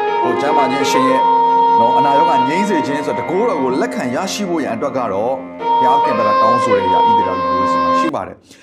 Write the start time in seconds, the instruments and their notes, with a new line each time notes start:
Already playing: cello F2
0.07 horsehead fiddle A#4
0.22 horsehead fiddle F4
0.34 cello F2, horsehead fiddle G#4
0.47 horsehead fiddle A#4
0.58 horsehead fiddle G#4
0.69 horsehead fiddle G#4
0.80 horsehead fiddle A#4
0.94 horsehead fiddle C5
1.08 horsehead fiddle A#4
5.61 horsehead fiddle A#4
6.04 horsehead fiddle D#5
6.11 horsehead fiddle C5
6.62 horsehead fiddle A#4
6.80 cello F2
7.21 horsehead fiddle C5